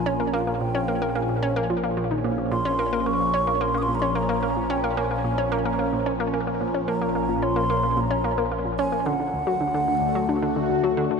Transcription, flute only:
0.00 0.33 G#5 loud
0.34 0.62 F5 medium
0.61 1.17 G5 loud
1.16 1.70 G#5 medium
2.52 3.08 C6 loud
3.06 3.62 C#6 loud
3.61 3.79 C6 loud
3.78 3.84 D#6 loud
3.83 3.96 C6 loud
3.95 4.01 A#5 loud
4.00 4.17 C6 loud
4.15 4.72 A#5 loud
4.70 4.99 G5 medium
4.97 5.53 G#5 loud
5.52 5.60 A#5 medium
5.59 5.67 G#5 medium
5.66 6.06 A#5 medium
6.88 7.44 A#5 loud
7.43 7.97 C6 loud
7.97 8.52 A#5 loud
7.97 8.01 C6 medium
8.79 9.07 G#5 loud
9.06 10.97 F#5 loud

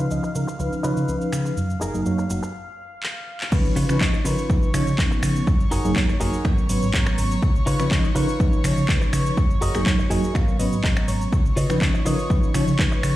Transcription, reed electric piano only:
0.10 0.28 F3 medium
0.10 0.28 C#4 medium
0.10 0.28 D#4 medium
0.10 0.28 D#5 medium
0.35 0.46 F3 medium
0.35 0.46 C#4 medium
0.35 0.46 D#4 medium
0.35 0.47 A#4 medium
0.59 0.81 F3 medium
0.59 0.81 C#4 medium
0.59 0.81 D#4 medium
0.59 0.82 B4 medium
0.84 1.01 F3 medium
0.84 1.01 C#4 medium
0.84 1.01 D#4 medium
0.84 1.01 C#5 medium
1.08 1.56 F3 medium
1.08 1.56 C#4 medium
1.08 1.56 D#4 medium
1.08 1.56 B4 medium
1.94 2.03 F#3 medium
1.94 2.03 A#3 medium
1.94 2.03 D#4 medium
1.94 2.03 G#4 medium
2.06 2.23 F#3 medium
2.06 2.23 A#3 medium
2.06 2.23 D#4 medium
2.06 2.23 C#5 medium
2.30 2.41 F#3 medium
2.30 2.41 A#3 medium
2.30 2.41 D#4 medium
2.30 2.42 F#4 medium
3.52 3.84 F3 loud
3.52 3.84 C#4 medium
3.52 3.84 D#4 medium
3.52 3.85 B4 loud
3.89 3.98 F3 medium
3.89 3.98 C#4 medium
3.89 3.98 D#4 medium
3.89 3.98 B4 loud
4.00 4.18 F3 medium
4.00 4.18 C#4 medium
4.00 4.18 D#4 medium
4.00 4.18 D#5 loud
4.25 4.36 F3 medium
4.25 4.36 C#4 medium
4.25 4.36 D#4 medium
4.25 4.37 A#4 medium
4.49 4.71 F3 medium
4.49 4.71 C#4 medium
4.49 4.71 D#4 medium
4.49 4.72 B4 medium
4.74 4.91 F3 medium
4.74 4.91 C#4 medium
4.74 4.91 D#4 medium
4.74 4.91 C#5 loud
4.98 5.46 F3 medium
4.98 5.46 B3 medium
4.98 5.46 C#4 medium
4.98 5.46 D#4 medium
5.84 5.93 F#3 medium
5.84 5.93 A#3 medium
5.84 5.93 D#4 medium
5.84 5.94 G#4 loud
5.96 6.13 F#3 medium
5.96 6.13 A#3 medium
5.96 6.13 D#4 medium
5.96 6.13 C#5 loud
6.20 6.31 F#3 medium
6.20 6.32 A#3 medium
6.20 6.32 D#4 medium
6.20 6.32 F#4 medium
6.45 6.67 F#3 medium
6.45 6.67 B3 medium
6.45 6.67 C#4 medium
6.45 6.67 A#4 medium
6.69 6.86 F#3 medium
6.69 6.87 B3 medium
6.69 6.87 C#4 medium
6.69 6.87 B4 loud
6.94 7.41 F#3 medium
6.94 7.41 B3 medium
6.94 7.41 C#4 medium
6.94 7.41 A#5 medium
7.79 7.88 F3 loud
7.79 7.89 C#4 medium
7.79 7.89 D#4 medium
7.79 7.89 B4 loud
7.91 8.08 F3 medium
7.91 8.08 C#4 medium
7.91 8.09 D#4 medium
7.91 8.09 D#5 loud
8.16 8.27 F3 medium
8.16 8.27 C#4 medium
8.16 8.27 D#4 medium
8.16 8.27 A#4 medium
8.40 8.62 F3 medium
8.40 8.62 C#4 medium
8.40 8.62 D#4 medium
8.40 8.62 B4 medium
8.64 8.81 F3 medium
8.64 8.82 C#4 medium
8.64 8.82 D#4 medium
8.64 8.82 C#5 loud
8.89 9.36 F3 medium
8.89 9.36 C#4 medium
8.89 9.36 D#4 medium
8.89 9.37 B4 medium
9.75 9.83 F#3 medium
9.75 9.84 A#3 medium
9.75 9.84 D#4 medium
9.75 9.84 G#4 loud
9.86 10.03 F#3 medium
9.86 10.03 A#3 medium
9.86 10.04 D#4 medium
9.86 10.04 C#5 loud
10.10 10.22 F#3 medium
10.10 10.22 A#3 medium
10.10 10.22 D#4 medium
10.10 10.22 F#4 medium
10.35 10.57 F#3 medium
10.35 10.57 B3 medium
10.35 10.57 C#4 medium
10.35 10.57 A#4 medium
10.59 10.77 F#3 medium
10.59 10.77 B3 medium
10.59 10.77 C#4 medium
10.59 10.77 B4 loud
10.84 11.31 F#3 medium
10.84 11.31 B3 medium
10.84 11.31 C#4 medium
10.84 11.32 A#5 medium
11.70 11.78 F3 medium
11.70 11.79 C#4 medium
11.70 11.79 D#4 medium
11.70 11.79 B4 loud
11.81 11.98 F3 medium
11.81 11.98 C#4 medium
11.81 11.99 D#4 medium
11.81 11.99 D#5 loud
12.06 12.17 F3 medium
12.06 12.17 C#4 medium
12.06 12.17 D#4 medium
12.06 12.17 A#4 medium
12.30 12.52 F3 medium
12.30 12.52 C#4 medium
12.30 12.52 D#4 medium
12.30 12.52 B4 medium
12.54 12.72 F3 loud
12.54 12.72 C#4 medium
12.54 12.72 D#4 medium
12.54 12.72 C#5 loud
12.79 13.16 F3 medium
12.79 13.16 C#4 medium
12.79 13.16 D#4 medium
12.79 13.16 B4 medium

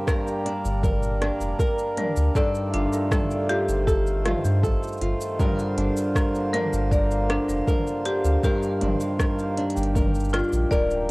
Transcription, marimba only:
1.98 2.20 A#4 medium
2.36 2.72 D5 medium
2.74 3.10 D4 medium
3.49 3.86 G4 loud
3.87 4.23 G4 medium
6.53 6.75 A#4 medium
6.91 7.28 D5 medium
7.30 7.66 D4 medium
8.06 8.42 G4 loud
8.44 8.80 G4 medium
10.33 10.55 F4 medium
10.71 11.07 D5 loud

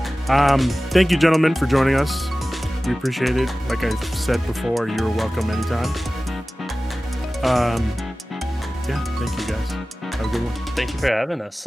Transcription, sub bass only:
0.00 0.15 B1 loud
0.17 0.46 B1 loud
0.48 0.68 B1 loud
0.70 0.89 B1 loud
0.91 1.04 C#2 loud
1.56 1.86 C#2 medium
1.88 2.18 C#2 loud
2.20 2.43 C#2 loud
2.41 2.61 B1 loud
2.63 2.76 B1 loud
3.27 3.58 B1 medium
3.60 3.79 B1 loud
3.81 4.32 B1 loud
4.34 4.47 E2 loud
4.98 5.29 E2 loud
5.31 5.61 E2 loud
5.63 5.82 E2 loud
5.84 6.04 E2 medium
6.06 6.19 B1 loud
6.70 7.00 B1 medium
7.03 7.32 B1 loud
7.34 7.54 B1 loud
7.56 7.75 B1 loud
7.77 7.90 C#2 loud
8.41 8.72 C#2 loud
8.74 9.04 C#2 loud
9.05 9.25 C#2 loud
9.27 9.46 B1 medium
9.48 9.61 B1 loud
10.13 10.43 B1 loud
10.45 10.65 B1 loud
10.67 11.08 B1 loud

